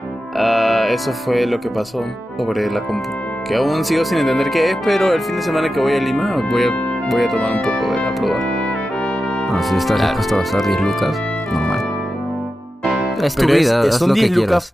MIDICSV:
0, 0, Header, 1, 6, 480
1, 0, Start_track
1, 0, Key_signature, 0, "major"
1, 0, Tempo, 650759
1, 10, Time_signature, 4, 2, 24, 8
1, 1931, Tempo, 629591
1, 7691, Tempo, 649351
1, 8651, Tempo, 677966
1, 10476, End_track
2, 0, Start_track
2, 0, Title_t, "Trumpet"
2, 0, Program_c, 0, 56
2, 7, Note_on_c, 0, 64, 126
2, 1424, Note_off_c, 0, 64, 0
2, 1447, Note_on_c, 0, 69, 92
2, 1556, Note_off_c, 0, 69, 0
2, 1678, Note_on_c, 0, 71, 83
2, 1916, Note_off_c, 0, 71, 0
2, 1925, Note_on_c, 0, 72, 113
2, 2635, Note_on_c, 0, 74, 103
2, 2647, Note_off_c, 0, 72, 0
2, 2870, Note_off_c, 0, 74, 0
2, 2874, Note_on_c, 0, 72, 123
2, 3582, Note_off_c, 0, 72, 0
2, 3599, Note_on_c, 0, 67, 127
2, 3822, Note_off_c, 0, 67, 0
2, 3827, Note_on_c, 0, 68, 117
2, 4300, Note_off_c, 0, 68, 0
2, 4305, Note_on_c, 0, 65, 116
2, 4792, Note_off_c, 0, 65, 0
2, 4795, Note_on_c, 0, 72, 127
2, 5272, Note_off_c, 0, 72, 0
2, 5282, Note_on_c, 0, 77, 116
2, 5524, Note_on_c, 0, 76, 126
2, 5536, Note_off_c, 0, 77, 0
2, 5752, Note_off_c, 0, 76, 0
2, 5757, Note_on_c, 0, 74, 127
2, 5865, Note_off_c, 0, 74, 0
2, 5994, Note_on_c, 0, 72, 127
2, 6103, Note_off_c, 0, 72, 0
2, 6232, Note_on_c, 0, 71, 127
2, 6606, Note_on_c, 0, 69, 127
2, 6617, Note_off_c, 0, 71, 0
2, 6719, Note_off_c, 0, 69, 0
2, 6724, Note_on_c, 0, 70, 127
2, 6957, Note_off_c, 0, 70, 0
2, 6962, Note_on_c, 0, 70, 127
2, 7199, Note_off_c, 0, 70, 0
2, 7203, Note_on_c, 0, 69, 125
2, 7436, Note_off_c, 0, 69, 0
2, 7440, Note_on_c, 0, 67, 127
2, 7679, Note_off_c, 0, 67, 0
2, 7684, Note_on_c, 0, 69, 127
2, 7928, Note_on_c, 0, 72, 127
2, 7939, Note_off_c, 0, 69, 0
2, 8172, Note_on_c, 0, 74, 127
2, 8183, Note_off_c, 0, 72, 0
2, 8395, Note_off_c, 0, 74, 0
2, 8399, Note_on_c, 0, 76, 127
2, 8643, Note_off_c, 0, 76, 0
2, 8646, Note_on_c, 0, 74, 127
2, 9118, Note_off_c, 0, 74, 0
2, 9612, Note_on_c, 0, 72, 105
2, 9825, Note_off_c, 0, 72, 0
2, 10476, End_track
3, 0, Start_track
3, 0, Title_t, "Flugelhorn"
3, 0, Program_c, 1, 56
3, 0, Note_on_c, 1, 60, 77
3, 108, Note_off_c, 1, 60, 0
3, 248, Note_on_c, 1, 60, 58
3, 358, Note_off_c, 1, 60, 0
3, 481, Note_on_c, 1, 64, 97
3, 592, Note_off_c, 1, 64, 0
3, 712, Note_on_c, 1, 62, 90
3, 951, Note_off_c, 1, 62, 0
3, 955, Note_on_c, 1, 60, 85
3, 1192, Note_off_c, 1, 60, 0
3, 1196, Note_on_c, 1, 59, 84
3, 1309, Note_off_c, 1, 59, 0
3, 1441, Note_on_c, 1, 57, 86
3, 1682, Note_off_c, 1, 57, 0
3, 1688, Note_on_c, 1, 59, 80
3, 1914, Note_off_c, 1, 59, 0
3, 1919, Note_on_c, 1, 64, 94
3, 2147, Note_off_c, 1, 64, 0
3, 2166, Note_on_c, 1, 64, 85
3, 3809, Note_off_c, 1, 64, 0
3, 3841, Note_on_c, 1, 65, 98
3, 4788, Note_off_c, 1, 65, 0
3, 4807, Note_on_c, 1, 65, 96
3, 5769, Note_on_c, 1, 64, 100
3, 5780, Note_off_c, 1, 65, 0
3, 6239, Note_off_c, 1, 64, 0
3, 6244, Note_on_c, 1, 64, 104
3, 6722, Note_on_c, 1, 67, 98
3, 6733, Note_off_c, 1, 64, 0
3, 7476, Note_off_c, 1, 67, 0
3, 7691, Note_on_c, 1, 65, 102
3, 8647, Note_on_c, 1, 64, 88
3, 8658, Note_off_c, 1, 65, 0
3, 9123, Note_on_c, 1, 62, 83
3, 9133, Note_off_c, 1, 64, 0
3, 9373, Note_off_c, 1, 62, 0
3, 9615, Note_on_c, 1, 64, 115
3, 9827, Note_off_c, 1, 64, 0
3, 10476, End_track
4, 0, Start_track
4, 0, Title_t, "French horn"
4, 0, Program_c, 2, 60
4, 11, Note_on_c, 2, 55, 82
4, 120, Note_off_c, 2, 55, 0
4, 244, Note_on_c, 2, 55, 68
4, 355, Note_off_c, 2, 55, 0
4, 492, Note_on_c, 2, 55, 77
4, 600, Note_off_c, 2, 55, 0
4, 733, Note_on_c, 2, 55, 58
4, 842, Note_off_c, 2, 55, 0
4, 974, Note_on_c, 2, 55, 78
4, 1082, Note_off_c, 2, 55, 0
4, 1220, Note_on_c, 2, 55, 66
4, 1327, Note_off_c, 2, 55, 0
4, 1449, Note_on_c, 2, 55, 67
4, 1558, Note_off_c, 2, 55, 0
4, 1696, Note_on_c, 2, 55, 67
4, 1801, Note_off_c, 2, 55, 0
4, 1925, Note_on_c, 2, 55, 86
4, 2407, Note_on_c, 2, 57, 97
4, 2419, Note_off_c, 2, 55, 0
4, 3361, Note_on_c, 2, 55, 103
4, 3373, Note_off_c, 2, 57, 0
4, 3602, Note_on_c, 2, 57, 91
4, 3613, Note_off_c, 2, 55, 0
4, 3832, Note_off_c, 2, 57, 0
4, 3837, Note_on_c, 2, 56, 88
4, 4079, Note_on_c, 2, 55, 97
4, 4090, Note_off_c, 2, 56, 0
4, 4318, Note_off_c, 2, 55, 0
4, 4323, Note_on_c, 2, 56, 105
4, 4432, Note_off_c, 2, 56, 0
4, 4564, Note_on_c, 2, 60, 85
4, 5274, Note_off_c, 2, 60, 0
4, 5292, Note_on_c, 2, 60, 110
4, 6236, Note_on_c, 2, 55, 107
4, 6248, Note_off_c, 2, 60, 0
4, 6715, Note_off_c, 2, 55, 0
4, 6720, Note_on_c, 2, 55, 107
4, 7026, Note_off_c, 2, 55, 0
4, 7200, Note_on_c, 2, 60, 116
4, 7695, Note_on_c, 2, 57, 107
4, 7706, Note_off_c, 2, 60, 0
4, 8649, Note_on_c, 2, 55, 111
4, 8660, Note_off_c, 2, 57, 0
4, 8886, Note_on_c, 2, 57, 99
4, 8897, Note_off_c, 2, 55, 0
4, 9125, Note_on_c, 2, 59, 84
4, 9136, Note_off_c, 2, 57, 0
4, 9374, Note_off_c, 2, 59, 0
4, 9618, Note_on_c, 2, 55, 105
4, 9829, Note_off_c, 2, 55, 0
4, 10476, End_track
5, 0, Start_track
5, 0, Title_t, "Trombone"
5, 0, Program_c, 3, 57
5, 12, Note_on_c, 3, 60, 90
5, 1665, Note_off_c, 3, 60, 0
5, 1923, Note_on_c, 3, 48, 84
5, 2407, Note_on_c, 3, 45, 90
5, 2419, Note_off_c, 3, 48, 0
5, 2637, Note_on_c, 3, 47, 94
5, 2649, Note_off_c, 3, 45, 0
5, 2879, Note_on_c, 3, 48, 92
5, 2890, Note_off_c, 3, 47, 0
5, 3125, Note_on_c, 3, 50, 91
5, 3136, Note_off_c, 3, 48, 0
5, 3834, Note_on_c, 3, 48, 93
5, 3846, Note_off_c, 3, 50, 0
5, 4308, Note_on_c, 3, 44, 86
5, 4320, Note_off_c, 3, 48, 0
5, 4787, Note_off_c, 3, 44, 0
5, 4791, Note_on_c, 3, 44, 94
5, 5044, Note_on_c, 3, 48, 99
5, 5055, Note_off_c, 3, 44, 0
5, 5751, Note_off_c, 3, 48, 0
5, 5756, Note_on_c, 3, 48, 109
5, 6227, Note_off_c, 3, 48, 0
5, 6242, Note_on_c, 3, 50, 95
5, 6718, Note_on_c, 3, 48, 107
5, 6729, Note_off_c, 3, 50, 0
5, 8435, Note_off_c, 3, 48, 0
5, 8654, Note_on_c, 3, 47, 93
5, 9125, Note_on_c, 3, 50, 87
5, 9136, Note_off_c, 3, 47, 0
5, 9374, Note_off_c, 3, 50, 0
5, 9617, Note_on_c, 3, 48, 110
5, 9829, Note_off_c, 3, 48, 0
5, 10476, End_track
6, 0, Start_track
6, 0, Title_t, "Tuba"
6, 0, Program_c, 4, 58
6, 9, Note_on_c, 4, 36, 86
6, 118, Note_off_c, 4, 36, 0
6, 246, Note_on_c, 4, 36, 75
6, 356, Note_off_c, 4, 36, 0
6, 485, Note_on_c, 4, 36, 81
6, 595, Note_off_c, 4, 36, 0
6, 726, Note_on_c, 4, 36, 66
6, 836, Note_off_c, 4, 36, 0
6, 964, Note_on_c, 4, 36, 77
6, 1074, Note_off_c, 4, 36, 0
6, 1209, Note_on_c, 4, 36, 81
6, 1318, Note_off_c, 4, 36, 0
6, 1453, Note_on_c, 4, 36, 76
6, 1561, Note_off_c, 4, 36, 0
6, 1686, Note_on_c, 4, 36, 62
6, 1793, Note_off_c, 4, 36, 0
6, 1921, Note_on_c, 4, 36, 89
6, 3807, Note_off_c, 4, 36, 0
6, 3841, Note_on_c, 4, 36, 97
6, 5732, Note_off_c, 4, 36, 0
6, 5760, Note_on_c, 4, 36, 114
6, 6699, Note_off_c, 4, 36, 0
6, 6716, Note_on_c, 4, 36, 105
6, 7458, Note_off_c, 4, 36, 0
6, 7684, Note_on_c, 4, 29, 97
6, 8136, Note_off_c, 4, 29, 0
6, 8166, Note_on_c, 4, 33, 93
6, 8636, Note_off_c, 4, 33, 0
6, 8641, Note_on_c, 4, 31, 93
6, 9357, Note_off_c, 4, 31, 0
6, 9613, Note_on_c, 4, 36, 108
6, 9826, Note_off_c, 4, 36, 0
6, 10476, End_track
0, 0, End_of_file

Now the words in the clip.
ah, eso fue lo que pasó sobre la kombucha. Que aún sigo sin entender qué es, pero el fin de semana que voy a Lima voy a, voy a tomar un poco, a ver, a probar. No, si estás Claro. dispuesto a gastar 10 lucas, normal. Es tu vida, es- haz son lo que 10 quieras.